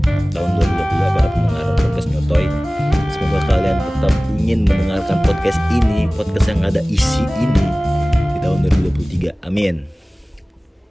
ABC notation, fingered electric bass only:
X:1
M:4/4
L:1/16
Q:1/4=104
K:Gdor
V:1 name="Fingered electric bass" clef=bass
G,,,2 z G,,2 z G,,,2 z A,,, z G,,, B,,,2 D,,2- | D,,2 z D,2 z D,,2 z C,, z D,, C,,2 E,,2- | E,,2 z E,2 z E,,2 z E,, z G,, z E,, E,2 | D,,2 z D,2 z D,,2 D, z D, D,, D, D,, z ^F,,, |]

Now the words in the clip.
tahun 2022 para pendengar podcast nyotoy. Semoga kalian tetap ingin mendengarkan podcast ini podcast yang ada isi ini di tahun 2023 amin.